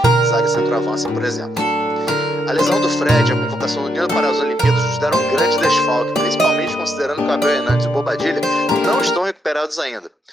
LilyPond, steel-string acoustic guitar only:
\new Staff \with { instrumentName = "Steel-string acoustic guitar" } { \time 9/8 \tempo 4. = 39 d8 <fis d' fis'>8 a,8 <fis d' fis'>8 d8 <fis d' fis'>8 a,8 <fis d' fis'>8 <a d' fis'>8 | g,8 <bes d' g'>8 d8 <bes g'>8 g,8 <bes d' g'>8 d8 <bes d' g'>8 <bes d' g'>8 | }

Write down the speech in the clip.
zaga centroavância, por exemplo. A lesão do Fred e a convocação do Nino para as Olimpíadas nos deram um grande desfalque, principalmente considerando que o Abel Hernandes e o Bobadilha não estão recuperados ainda.